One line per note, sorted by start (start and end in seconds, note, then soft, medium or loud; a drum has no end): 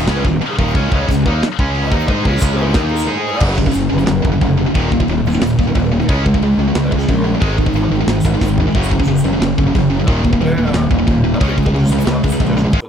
0.07 0.23 C#2 loud
0.07 0.24 C#3 medium
0.07 0.24 G#3 medium
0.07 0.25 C#4 loud
0.07 snare loud
0.07 crash medium
0.25 0.40 D#1 medium
0.25 0.39 D#2 medium
0.25 0.39 A#2 medium
0.25 kick loud
0.41 muted fingered electric bass stroke soft
0.41 muted distorted electric guitar stroke medium
0.41 crash medium
0.59 0.74 D#1 loud
0.59 0.75 D#2 medium
0.59 0.75 A#2 loud
0.59 0.75 D#3 loud
0.59 kick loud
0.74 0.91 C#2 loud
0.74 0.91 C#3 loud
0.74 0.91 G#3 loud
0.74 0.91 C#4 loud
0.74 kick loud
0.74 crash medium
0.92 1.07 C#2 loud
0.92 1.08 C#3 medium
0.92 1.09 G#3 medium
0.92 1.09 C#4 medium
0.92 kick loud
1.08 1.24 C#2 medium
1.08 1.22 C#3 medium
1.08 1.22 G#3 medium
1.08 kick medium
1.08 crash medium
1.26 1.41 D#2 loud
1.26 1.42 D#3 loud
1.26 1.42 A#3 loud
1.26 1.42 D#4 loud
1.26 kick loud
1.43 muted fingered electric bass stroke soft
1.43 muted distorted electric guitar stroke medium
1.43 snare loud
1.43 crash medium
1.59 1.89 C#2 loud
1.59 1.91 C#3 medium
1.59 1.91 G#3 medium
1.59 1.92 C#4 loud
1.59 kick loud
1.75 crash medium
1.91 2.07 D#2 medium
1.91 2.07 D#3 medium
1.91 2.08 A#3 loud
1.91 2.07 D#4 medium
1.91 kick loud
2.08 2.24 G#2 loud
2.08 2.24 G#3 loud
2.08 2.25 D#4 loud
2.08 2.25 G#4 loud
2.08 kick loud
2.08 crash medium
2.25 2.41 C#2 loud
2.25 2.40 C#3 medium
2.25 2.41 G#3 loud
2.25 2.41 C#4 loud
2.25 kick loud
2.41 2.73 C#2 loud
2.41 2.73 C#3 medium
2.41 2.74 G#3 medium
2.41 2.74 C#4 loud
2.41 kick loud
2.41 crash medium
2.74 3.06 D#2 medium
2.74 3.07 D#3 medium
2.74 3.07 A#3 loud
2.74 3.06 D#4 loud
2.74 kick loud
2.74 snare loud
2.74 crash medium
3.07 3.40 G#3 medium
3.07 3.40 D#4 loud
3.07 3.41 G#4 loud
3.40 3.67 F#1 loud
3.40 3.56 F#2 medium
3.40 3.56 C#3 loud
3.40 3.57 F#3 loud
3.40 kick loud
3.40 crash loud
3.40 crash medium
3.58 3.66 F#2 medium
3.58 3.66 C#3 medium
3.58 kick medium
3.66 3.71 F#2 medium
3.66 3.72 C#3 medium
3.66 kick medium
3.72 3.88 F#1 loud
3.72 3.88 F#2 medium
3.72 3.89 C#3 medium
3.72 crash medium
3.90 4.04 F#1 medium
3.90 3.97 F#2 medium
3.90 3.97 C#3 medium
3.98 4.05 F#2 medium
3.98 4.05 C#3 medium
4.06 4.21 F#1 loud
4.06 4.22 F#2 medium
4.06 4.21 C#3 medium
4.06 snare loud
4.06 crash medium
4.22 4.37 F#1 loud
4.22 4.31 F#2 medium
4.22 4.31 C#3 medium
4.22 kick medium
4.32 4.40 F#2 medium
4.32 4.41 C#3 medium
4.41 4.67 F1 loud
4.41 4.56 F#2 medium
4.41 4.57 C#3 medium
4.41 kick medium
4.41 crash medium
4.58 4.66 F#2 medium
4.58 4.65 C#3 medium
4.67 4.74 F#2 medium
4.67 4.74 C#3 medium
4.74 5.01 D#1 loud
4.74 4.90 D#2 loud
4.74 4.90 A#2 loud
4.74 4.91 D#3 loud
4.74 kick loud
4.74 crash medium
4.91 4.99 D#2 medium
4.91 4.99 A#2 medium
4.91 kick medium
5.00 5.08 D#2 medium
5.00 5.08 A#2 medium
5.00 kick medium
5.08 5.21 D#1 loud
5.08 5.24 D#2 medium
5.08 5.24 A#2 medium
5.08 crash medium
5.25 5.38 D#1 medium
5.25 5.33 D#2 medium
5.25 5.34 A#2 medium
5.35 5.40 D#2 medium
5.35 5.41 A#2 medium
5.41 5.54 D#1 medium
5.41 5.56 D#2 medium
5.41 5.57 A#2 medium
5.41 snare loud
5.41 crash medium
5.58 5.71 D#1 loud
5.58 5.66 D#2 medium
5.58 5.66 A#2 medium
5.58 kick medium
5.67 5.74 D#2 medium
5.67 5.75 A#2 medium
5.75 6.01 D#1 medium
5.75 5.90 D#2 medium
5.75 5.90 A#2 medium
5.75 kick medium
5.75 crash medium
5.91 5.98 D#2 medium
5.91 5.98 A#2 medium
6.00 6.08 D#2 medium
6.00 6.08 A#2 medium
6.09 6.34 C#2 loud
6.09 6.24 C#3 loud
6.09 6.24 G#3 loud
6.09 6.24 C#4 loud
6.09 kick loud
6.09 crash medium
6.25 6.33 C#3 medium
6.25 6.33 G#3 medium
6.25 kick medium
6.34 6.42 C#3 medium
6.34 6.42 G#3 medium
6.34 kick medium
6.41 6.54 C#2 loud
6.41 6.57 C#3 medium
6.41 6.57 G#3 loud
6.41 crash medium
6.57 6.71 C#2 medium
6.57 6.67 C#3 medium
6.57 6.67 G#3 medium
6.68 6.75 C#3 medium
6.68 6.75 G#3 medium
6.75 6.88 C#2 loud
6.75 6.90 C#3 medium
6.75 6.90 G#3 medium
6.75 snare loud
6.75 crash medium
6.92 7.05 C#2 loud
6.92 6.98 C#3 medium
6.92 6.97 G#3 medium
6.92 kick medium
6.99 7.08 C#3 medium
6.99 7.07 G#3 medium
7.09 7.34 A#1 loud
7.09 7.23 C#3 medium
7.09 7.24 G#3 medium
7.09 kick medium
7.09 crash medium
7.25 7.34 C#3 medium
7.25 7.33 G#3 medium
7.35 7.40 C#3 medium
7.35 7.40 G#3 medium
7.40 7.67 G#1 loud
7.40 7.56 G#2 medium
7.40 7.56 D#3 loud
7.40 7.57 G#3 loud
7.40 kick loud
7.40 crash medium
7.58 7.65 G#2 medium
7.58 7.65 D#3 medium
7.58 kick medium
7.66 7.74 G#2 medium
7.66 7.74 D#3 medium
7.66 kick loud
7.73 7.87 G#1 loud
7.73 7.90 G#2 medium
7.73 7.90 D#3 medium
7.73 crash medium
7.90 8.04 G#1 medium
7.90 8.00 G#2 medium
7.90 7.99 D#3 medium
8.00 8.08 G#2 medium
8.00 8.08 D#3 medium
8.07 8.20 G#1 medium
8.07 8.23 G#2 medium
8.07 8.23 D#3 medium
8.07 snare loud
8.07 crash medium
8.25 8.37 G#1 loud
8.25 8.34 G#2 medium
8.25 8.33 D#3 medium
8.25 kick medium
8.34 8.42 G#2 medium
8.34 8.42 D#3 medium
8.41 8.67 G#1 loud
8.41 8.57 G#2 medium
8.41 8.57 D#3 medium
8.41 kick medium
8.41 snare medium
8.58 8.67 G#2 medium
8.58 8.66 D#3 medium
8.58 floor tom loud
8.67 8.75 G#2 medium
8.67 8.75 D#3 medium
8.74 9.00 F#1 loud
8.74 8.90 F#2 medium
8.74 8.90 C#3 loud
8.74 8.91 F#3 medium
8.74 kick loud
8.74 crash medium
8.91 8.99 F#2 medium
8.91 8.98 C#3 medium
8.91 kick medium
9.00 9.06 F#2 medium
9.00 9.07 C#3 medium
9.00 kick medium
9.07 9.20 F#1 loud
9.07 9.22 F#2 medium
9.07 9.23 C#3 medium
9.07 crash medium
9.25 9.37 F#1 medium
9.25 9.33 F#2 medium
9.25 9.32 C#3 medium
9.33 9.39 F#2 medium
9.33 9.39 C#3 medium
9.40 9.53 F#1 medium
9.40 9.55 F#2 medium
9.40 9.55 C#3 medium
9.40 snare loud
9.40 crash medium
9.58 9.71 F#1 loud
9.58 9.66 F#2 medium
9.58 9.65 C#3 medium
9.58 kick loud
9.67 9.73 F#2 medium
9.67 9.73 C#3 medium
9.75 10.00 F#1 loud
9.75 9.89 F#2 medium
9.75 9.88 C#3 medium
9.75 kick medium
9.75 crash medium
9.90 9.98 F#2 medium
9.90 9.98 C#3 medium
9.99 10.06 F#2 medium
9.99 10.07 C#3 medium
10.07 10.33 D#1 loud
10.07 10.23 D#2 medium
10.07 10.22 A#2 medium
10.07 10.23 D#3 loud
10.07 kick loud
10.07 crash medium
10.23 10.32 D#2 medium
10.23 10.32 A#2 medium
10.23 kick medium
10.33 10.40 D#2 medium
10.33 10.40 A#2 medium
10.33 kick medium
10.40 10.53 D#1 loud
10.40 10.56 D#2 medium
10.40 10.56 A#2 medium
10.40 crash medium
10.58 10.70 D#1 medium
10.58 10.66 D#2 medium
10.58 10.66 A#2 medium
10.67 10.73 D#2 medium
10.67 10.73 A#2 medium
10.74 10.86 D#1 loud
10.74 10.89 D#2 medium
10.74 10.88 A#2 medium
10.74 snare loud
10.74 crash medium
10.91 11.03 D#1 loud
10.91 10.98 D#2 medium
10.91 10.97 A#2 medium
10.91 kick medium
10.99 11.05 D#2 medium
10.99 11.05 A#2 medium
11.07 11.33 D#1 medium
11.07 11.22 D#2 medium
11.07 11.22 A#2 medium
11.07 kick medium
11.07 crash medium
11.24 11.32 D#2 medium
11.24 11.32 A#2 medium
11.34 11.41 D#2 medium
11.34 11.40 A#2 medium
11.40 11.66 C#2 loud
11.40 11.56 C#3 loud
11.40 11.56 G#3 loud
11.40 11.56 C#4 loud
11.40 kick loud
11.40 crash medium
11.57 11.65 C#3 medium
11.57 11.65 G#3 medium
11.57 kick medium
11.66 11.74 C#3 medium
11.66 11.73 G#3 medium
11.66 kick medium
11.72 11.85 C#2 loud
11.72 11.89 C#3 medium
11.72 11.89 G#3 medium
11.72 crash medium
11.89 12.02 C#2 medium
11.89 11.98 C#3 medium
11.89 11.97 G#3 medium
11.99 12.05 C#3 medium
11.99 12.04 G#3 medium
12.06 12.19 C#2 loud
12.06 12.21 C#3 medium
12.06 12.21 G#3 medium
12.06 snare loud
12.06 crash medium
12.24 12.37 C#2 medium
12.24 12.31 C#3 medium
12.24 12.31 G#3 medium
12.24 kick loud
12.32 12.40 C#3 medium
12.32 12.40 G#3 medium
12.40 12.66 A#1 medium
12.40 12.55 C#3 medium
12.40 12.55 G#3 medium
12.40 kick loud
12.40 crash medium
12.57 12.65 C#3 medium
12.57 12.63 G#3 medium
12.65 12.73 C#3 medium
12.65 12.73 G#3 loud
12.73 12.81 G#1 loud
12.73 12.81 G#2 loud
12.73 12.81 D#3 loud
12.73 12.81 G#3 loud
12.73 kick loud
12.73 crash medium